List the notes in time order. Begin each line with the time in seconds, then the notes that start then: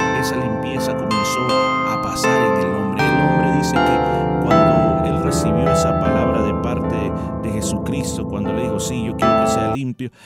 0.00 C4 A5
0.77 C4 A4
1.11 C6
1.49 C4 C6
2.23 C4 A4 A5
2.99 D3 G5
3.75 B3 A4 F5
4.50 E3 E5
5.26 D4 G#4
5.66 E5
6.05 A3 C5
6.82 C4 A4
7.62 E3
8.44 C4 A4
9.22 A3 E5